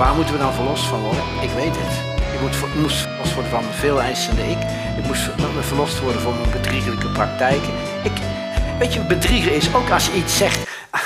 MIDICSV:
0, 0, Header, 1, 6, 480
1, 0, Start_track
1, 0, Tempo, 710900
1, 28, Time_signature, 6, 3, 24, 8
1, 7189, End_track
2, 0, Start_track
2, 0, Title_t, "Lead electric guitar"
2, 0, Program_c, 0, 29
2, 43, Note_on_c, 0, 67, 77
2, 787, Note_on_c, 0, 71, 71
2, 971, Note_off_c, 0, 67, 0
2, 1263, Note_off_c, 0, 71, 0
2, 1267, Note_on_c, 0, 73, 69
2, 1943, Note_off_c, 0, 73, 0
2, 1971, Note_on_c, 0, 75, 75
2, 2671, Note_off_c, 0, 75, 0
2, 2673, Note_on_c, 0, 77, 76
2, 2907, Note_off_c, 0, 77, 0
2, 2910, Note_on_c, 0, 76, 95
2, 3606, Note_off_c, 0, 76, 0
2, 3638, Note_on_c, 0, 71, 87
2, 4108, Note_on_c, 0, 74, 86
2, 4131, Note_off_c, 0, 71, 0
2, 4829, Note_off_c, 0, 74, 0
2, 4832, Note_on_c, 0, 76, 92
2, 5081, Note_off_c, 0, 76, 0
2, 5084, Note_on_c, 0, 74, 83
2, 5427, Note_off_c, 0, 74, 0
2, 5430, Note_on_c, 0, 78, 89
2, 5553, Note_off_c, 0, 78, 0
2, 5556, Note_on_c, 0, 76, 103
2, 6137, Note_off_c, 0, 76, 0
2, 6145, Note_on_c, 0, 76, 101
2, 6246, Note_off_c, 0, 76, 0
2, 6249, Note_on_c, 0, 78, 101
2, 6483, Note_off_c, 0, 78, 0
2, 6486, Note_on_c, 0, 71, 84
2, 6491, Note_on_c, 0, 80, 88
2, 7013, Note_off_c, 0, 80, 0
2, 7189, Note_off_c, 0, 71, 0
2, 7189, End_track
3, 0, Start_track
3, 0, Title_t, "Clean electric guitar"
3, 0, Program_c, 1, 27
3, 35, Note_on_c, 1, 55, 75
3, 42, Note_on_c, 1, 62, 78
3, 45, Note_on_c, 1, 64, 85
3, 45, Note_on_c, 1, 71, 77
3, 269, Note_off_c, 1, 71, 0
3, 272, Note_off_c, 1, 55, 0
3, 275, Note_off_c, 1, 64, 0
3, 276, Note_off_c, 1, 62, 0
3, 277, Note_on_c, 1, 71, 72
3, 283, Note_on_c, 1, 64, 71
3, 285, Note_on_c, 1, 55, 53
3, 285, Note_on_c, 1, 62, 60
3, 504, Note_off_c, 1, 55, 0
3, 505, Note_off_c, 1, 62, 0
3, 510, Note_off_c, 1, 64, 0
3, 511, Note_off_c, 1, 71, 0
3, 512, Note_on_c, 1, 55, 62
3, 513, Note_on_c, 1, 62, 67
3, 518, Note_on_c, 1, 64, 74
3, 520, Note_on_c, 1, 71, 74
3, 742, Note_off_c, 1, 64, 0
3, 743, Note_off_c, 1, 71, 0
3, 748, Note_off_c, 1, 55, 0
3, 750, Note_on_c, 1, 64, 66
3, 751, Note_on_c, 1, 71, 68
3, 752, Note_off_c, 1, 62, 0
3, 756, Note_on_c, 1, 55, 54
3, 760, Note_on_c, 1, 62, 54
3, 981, Note_off_c, 1, 55, 0
3, 984, Note_off_c, 1, 62, 0
3, 989, Note_on_c, 1, 55, 69
3, 990, Note_off_c, 1, 64, 0
3, 991, Note_off_c, 1, 71, 0
3, 992, Note_on_c, 1, 62, 69
3, 999, Note_on_c, 1, 64, 73
3, 1002, Note_on_c, 1, 71, 76
3, 1220, Note_off_c, 1, 62, 0
3, 1220, Note_off_c, 1, 71, 0
3, 1222, Note_off_c, 1, 64, 0
3, 1227, Note_off_c, 1, 55, 0
3, 1228, Note_on_c, 1, 62, 73
3, 1228, Note_on_c, 1, 71, 64
3, 1230, Note_on_c, 1, 64, 70
3, 1235, Note_on_c, 1, 55, 55
3, 1470, Note_off_c, 1, 62, 0
3, 1470, Note_off_c, 1, 71, 0
3, 1471, Note_off_c, 1, 64, 0
3, 1474, Note_off_c, 1, 55, 0
3, 1478, Note_on_c, 1, 53, 84
3, 1480, Note_on_c, 1, 49, 77
3, 1486, Note_on_c, 1, 56, 87
3, 1701, Note_off_c, 1, 53, 0
3, 1702, Note_off_c, 1, 49, 0
3, 1705, Note_off_c, 1, 56, 0
3, 1715, Note_on_c, 1, 49, 59
3, 1715, Note_on_c, 1, 53, 73
3, 1930, Note_off_c, 1, 49, 0
3, 1930, Note_off_c, 1, 53, 0
3, 1955, Note_on_c, 1, 49, 67
3, 1961, Note_on_c, 1, 53, 75
3, 2170, Note_off_c, 1, 49, 0
3, 2173, Note_off_c, 1, 53, 0
3, 2190, Note_on_c, 1, 49, 57
3, 2197, Note_on_c, 1, 53, 67
3, 2408, Note_off_c, 1, 49, 0
3, 2411, Note_off_c, 1, 53, 0
3, 2434, Note_on_c, 1, 49, 74
3, 2439, Note_on_c, 1, 53, 77
3, 2650, Note_off_c, 1, 49, 0
3, 2652, Note_off_c, 1, 53, 0
3, 2680, Note_on_c, 1, 49, 68
3, 2682, Note_on_c, 1, 53, 74
3, 2893, Note_off_c, 1, 49, 0
3, 2894, Note_off_c, 1, 53, 0
3, 2920, Note_on_c, 1, 57, 72
3, 2922, Note_on_c, 1, 59, 84
3, 2924, Note_on_c, 1, 64, 83
3, 3143, Note_off_c, 1, 57, 0
3, 3144, Note_off_c, 1, 59, 0
3, 3145, Note_off_c, 1, 64, 0
3, 3159, Note_on_c, 1, 59, 76
3, 3160, Note_on_c, 1, 57, 69
3, 3373, Note_off_c, 1, 57, 0
3, 3373, Note_off_c, 1, 59, 0
3, 3404, Note_on_c, 1, 57, 69
3, 3406, Note_on_c, 1, 59, 74
3, 3615, Note_off_c, 1, 57, 0
3, 3616, Note_off_c, 1, 59, 0
3, 3643, Note_on_c, 1, 57, 62
3, 3645, Note_on_c, 1, 59, 72
3, 3855, Note_off_c, 1, 57, 0
3, 3856, Note_off_c, 1, 59, 0
3, 3885, Note_on_c, 1, 57, 71
3, 3888, Note_on_c, 1, 59, 88
3, 4096, Note_off_c, 1, 57, 0
3, 4097, Note_off_c, 1, 59, 0
3, 4123, Note_on_c, 1, 57, 62
3, 4125, Note_on_c, 1, 59, 69
3, 4335, Note_off_c, 1, 57, 0
3, 4336, Note_off_c, 1, 59, 0
3, 4357, Note_on_c, 1, 55, 86
3, 4361, Note_on_c, 1, 59, 88
3, 4364, Note_on_c, 1, 62, 81
3, 4581, Note_off_c, 1, 55, 0
3, 4584, Note_off_c, 1, 59, 0
3, 4585, Note_off_c, 1, 62, 0
3, 4594, Note_on_c, 1, 55, 61
3, 4595, Note_on_c, 1, 59, 77
3, 4810, Note_off_c, 1, 55, 0
3, 4811, Note_off_c, 1, 59, 0
3, 4833, Note_on_c, 1, 55, 67
3, 4837, Note_on_c, 1, 59, 81
3, 5050, Note_off_c, 1, 55, 0
3, 5052, Note_off_c, 1, 59, 0
3, 5068, Note_on_c, 1, 55, 63
3, 5069, Note_on_c, 1, 59, 69
3, 5287, Note_off_c, 1, 55, 0
3, 5288, Note_off_c, 1, 59, 0
3, 5310, Note_on_c, 1, 55, 76
3, 5317, Note_on_c, 1, 59, 77
3, 5528, Note_off_c, 1, 55, 0
3, 5532, Note_off_c, 1, 59, 0
3, 5554, Note_on_c, 1, 55, 69
3, 5556, Note_on_c, 1, 59, 70
3, 5770, Note_off_c, 1, 55, 0
3, 5771, Note_off_c, 1, 59, 0
3, 5790, Note_on_c, 1, 52, 80
3, 5795, Note_on_c, 1, 59, 87
3, 5798, Note_on_c, 1, 62, 94
3, 6018, Note_off_c, 1, 52, 0
3, 6020, Note_off_c, 1, 59, 0
3, 6022, Note_off_c, 1, 62, 0
3, 6029, Note_on_c, 1, 52, 67
3, 6035, Note_on_c, 1, 59, 80
3, 6247, Note_off_c, 1, 52, 0
3, 6250, Note_off_c, 1, 59, 0
3, 6268, Note_on_c, 1, 52, 71
3, 6271, Note_on_c, 1, 59, 90
3, 6486, Note_off_c, 1, 52, 0
3, 6488, Note_off_c, 1, 59, 0
3, 6508, Note_on_c, 1, 52, 66
3, 6514, Note_on_c, 1, 59, 79
3, 6726, Note_off_c, 1, 52, 0
3, 6729, Note_off_c, 1, 59, 0
3, 6744, Note_on_c, 1, 52, 74
3, 6751, Note_on_c, 1, 59, 83
3, 6964, Note_off_c, 1, 52, 0
3, 6968, Note_off_c, 1, 59, 0
3, 6993, Note_on_c, 1, 52, 64
3, 6994, Note_on_c, 1, 59, 82
3, 7189, Note_off_c, 1, 52, 0
3, 7189, Note_off_c, 1, 59, 0
3, 7189, End_track
4, 0, Start_track
4, 0, Title_t, "Overdriven electric guitar"
4, 0, Program_c, 2, 29
4, 26, Note_on_c, 2, 40, 79
4, 30, Note_on_c, 2, 47, 90
4, 36, Note_on_c, 2, 52, 89
4, 494, Note_off_c, 2, 40, 0
4, 496, Note_off_c, 2, 47, 0
4, 499, Note_off_c, 2, 52, 0
4, 516, Note_on_c, 2, 40, 63
4, 522, Note_on_c, 2, 47, 73
4, 729, Note_off_c, 2, 40, 0
4, 732, Note_off_c, 2, 47, 0
4, 755, Note_on_c, 2, 40, 86
4, 758, Note_on_c, 2, 47, 79
4, 766, Note_on_c, 2, 52, 89
4, 1219, Note_off_c, 2, 40, 0
4, 1221, Note_off_c, 2, 47, 0
4, 1225, Note_off_c, 2, 52, 0
4, 1235, Note_on_c, 2, 40, 61
4, 1242, Note_on_c, 2, 47, 64
4, 1450, Note_off_c, 2, 40, 0
4, 1453, Note_off_c, 2, 47, 0
4, 1475, Note_on_c, 2, 49, 70
4, 1954, Note_on_c, 2, 58, 57
4, 2198, Note_on_c, 2, 65, 69
4, 2437, Note_on_c, 2, 53, 65
4, 2669, Note_off_c, 2, 65, 0
4, 2675, Note_off_c, 2, 49, 0
4, 2677, Note_on_c, 2, 65, 58
4, 2914, Note_off_c, 2, 58, 0
4, 2916, Note_off_c, 2, 53, 0
4, 2916, Note_off_c, 2, 65, 0
4, 2922, Note_on_c, 2, 45, 63
4, 3399, Note_on_c, 2, 59, 60
4, 3632, Note_on_c, 2, 64, 69
4, 3884, Note_on_c, 2, 52, 69
4, 4099, Note_off_c, 2, 64, 0
4, 4107, Note_on_c, 2, 64, 66
4, 4119, Note_off_c, 2, 45, 0
4, 4346, Note_on_c, 2, 43, 74
4, 4351, Note_off_c, 2, 64, 0
4, 4359, Note_off_c, 2, 52, 0
4, 4826, Note_off_c, 2, 59, 0
4, 4829, Note_on_c, 2, 59, 66
4, 5063, Note_on_c, 2, 62, 73
4, 5310, Note_on_c, 2, 55, 65
4, 5532, Note_off_c, 2, 62, 0
4, 5540, Note_on_c, 2, 62, 67
4, 5550, Note_off_c, 2, 43, 0
4, 5779, Note_on_c, 2, 40, 68
4, 5787, Note_off_c, 2, 62, 0
4, 5791, Note_off_c, 2, 59, 0
4, 5792, Note_off_c, 2, 55, 0
4, 6261, Note_on_c, 2, 59, 67
4, 6511, Note_on_c, 2, 62, 73
4, 6759, Note_on_c, 2, 52, 67
4, 6985, Note_off_c, 2, 40, 0
4, 6986, Note_off_c, 2, 62, 0
4, 6994, Note_on_c, 2, 62, 66
4, 7189, Note_off_c, 2, 52, 0
4, 7189, Note_off_c, 2, 59, 0
4, 7189, Note_off_c, 2, 62, 0
4, 7189, End_track
5, 0, Start_track
5, 0, Title_t, "Picked electric bass"
5, 0, Program_c, 3, 34
5, 33, Note_on_c, 3, 28, 111
5, 217, Note_off_c, 3, 28, 0
5, 288, Note_on_c, 3, 35, 76
5, 467, Note_off_c, 3, 35, 0
5, 767, Note_on_c, 3, 28, 87
5, 1039, Note_off_c, 3, 28, 0
5, 1118, Note_on_c, 3, 36, 79
5, 1301, Note_off_c, 3, 36, 0
5, 1473, Note_on_c, 3, 37, 89
5, 1751, Note_off_c, 3, 37, 0
5, 1835, Note_on_c, 3, 37, 87
5, 2020, Note_off_c, 3, 37, 0
5, 2200, Note_on_c, 3, 37, 93
5, 2383, Note_off_c, 3, 37, 0
5, 2557, Note_on_c, 3, 34, 88
5, 2741, Note_off_c, 3, 34, 0
5, 2916, Note_on_c, 3, 33, 106
5, 3194, Note_off_c, 3, 33, 0
5, 3273, Note_on_c, 3, 35, 81
5, 3552, Note_off_c, 3, 35, 0
5, 3634, Note_on_c, 3, 37, 92
5, 3913, Note_off_c, 3, 37, 0
5, 4004, Note_on_c, 3, 30, 81
5, 4279, Note_off_c, 3, 30, 0
5, 4354, Note_on_c, 3, 31, 95
5, 4632, Note_off_c, 3, 31, 0
5, 4708, Note_on_c, 3, 31, 82
5, 4896, Note_off_c, 3, 31, 0
5, 5069, Note_on_c, 3, 31, 99
5, 5257, Note_off_c, 3, 31, 0
5, 5430, Note_on_c, 3, 30, 88
5, 5617, Note_off_c, 3, 30, 0
5, 5788, Note_on_c, 3, 28, 108
5, 6068, Note_off_c, 3, 28, 0
5, 6147, Note_on_c, 3, 32, 76
5, 6427, Note_off_c, 3, 32, 0
5, 6508, Note_on_c, 3, 32, 100
5, 6788, Note_off_c, 3, 32, 0
5, 6869, Note_on_c, 3, 33, 86
5, 7148, Note_off_c, 3, 33, 0
5, 7189, End_track
6, 0, Start_track
6, 0, Title_t, "Drums"
6, 31, Note_on_c, 9, 42, 71
6, 33, Note_on_c, 9, 36, 94
6, 99, Note_off_c, 9, 42, 0
6, 100, Note_off_c, 9, 36, 0
6, 272, Note_on_c, 9, 42, 57
6, 340, Note_off_c, 9, 42, 0
6, 512, Note_on_c, 9, 42, 61
6, 580, Note_off_c, 9, 42, 0
6, 757, Note_on_c, 9, 38, 104
6, 757, Note_on_c, 9, 42, 82
6, 824, Note_off_c, 9, 38, 0
6, 824, Note_off_c, 9, 42, 0
6, 999, Note_on_c, 9, 42, 59
6, 1066, Note_off_c, 9, 42, 0
6, 1234, Note_on_c, 9, 42, 62
6, 1302, Note_off_c, 9, 42, 0
6, 1473, Note_on_c, 9, 36, 100
6, 1475, Note_on_c, 9, 49, 97
6, 1541, Note_off_c, 9, 36, 0
6, 1542, Note_off_c, 9, 49, 0
6, 1716, Note_on_c, 9, 42, 58
6, 1784, Note_off_c, 9, 42, 0
6, 1951, Note_on_c, 9, 42, 64
6, 2018, Note_off_c, 9, 42, 0
6, 2194, Note_on_c, 9, 38, 111
6, 2194, Note_on_c, 9, 42, 84
6, 2261, Note_off_c, 9, 38, 0
6, 2261, Note_off_c, 9, 42, 0
6, 2447, Note_on_c, 9, 42, 58
6, 2514, Note_off_c, 9, 42, 0
6, 2681, Note_on_c, 9, 42, 62
6, 2749, Note_off_c, 9, 42, 0
6, 2917, Note_on_c, 9, 36, 97
6, 2918, Note_on_c, 9, 42, 84
6, 2984, Note_off_c, 9, 36, 0
6, 2986, Note_off_c, 9, 42, 0
6, 3162, Note_on_c, 9, 42, 66
6, 3229, Note_off_c, 9, 42, 0
6, 3405, Note_on_c, 9, 42, 64
6, 3472, Note_off_c, 9, 42, 0
6, 3637, Note_on_c, 9, 38, 115
6, 3637, Note_on_c, 9, 42, 93
6, 3705, Note_off_c, 9, 38, 0
6, 3705, Note_off_c, 9, 42, 0
6, 3877, Note_on_c, 9, 42, 68
6, 3945, Note_off_c, 9, 42, 0
6, 4118, Note_on_c, 9, 42, 75
6, 4186, Note_off_c, 9, 42, 0
6, 4354, Note_on_c, 9, 36, 105
6, 4358, Note_on_c, 9, 42, 85
6, 4421, Note_off_c, 9, 36, 0
6, 4426, Note_off_c, 9, 42, 0
6, 4592, Note_on_c, 9, 42, 68
6, 4659, Note_off_c, 9, 42, 0
6, 4827, Note_on_c, 9, 42, 76
6, 4894, Note_off_c, 9, 42, 0
6, 5068, Note_on_c, 9, 38, 122
6, 5068, Note_on_c, 9, 42, 99
6, 5135, Note_off_c, 9, 38, 0
6, 5135, Note_off_c, 9, 42, 0
6, 5301, Note_on_c, 9, 42, 69
6, 5369, Note_off_c, 9, 42, 0
6, 5547, Note_on_c, 9, 42, 66
6, 5615, Note_off_c, 9, 42, 0
6, 5786, Note_on_c, 9, 42, 83
6, 5787, Note_on_c, 9, 36, 102
6, 5853, Note_off_c, 9, 42, 0
6, 5855, Note_off_c, 9, 36, 0
6, 6026, Note_on_c, 9, 42, 56
6, 6094, Note_off_c, 9, 42, 0
6, 6260, Note_on_c, 9, 42, 72
6, 6265, Note_on_c, 9, 36, 82
6, 6328, Note_off_c, 9, 42, 0
6, 6333, Note_off_c, 9, 36, 0
6, 6502, Note_on_c, 9, 38, 112
6, 6502, Note_on_c, 9, 42, 91
6, 6570, Note_off_c, 9, 38, 0
6, 6570, Note_off_c, 9, 42, 0
6, 6744, Note_on_c, 9, 42, 65
6, 6812, Note_off_c, 9, 42, 0
6, 6990, Note_on_c, 9, 42, 70
6, 7057, Note_off_c, 9, 42, 0
6, 7189, End_track
0, 0, End_of_file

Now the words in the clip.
Waar moeten we dan verlost van worden? Ik weet het. Ik moet, moest verlost worden van mijn veel eisende ik. Ik moest me verlost worden voor mijn bedriegelijke praktijken. Ik, weet je, bedriegen is ook als je iets zegt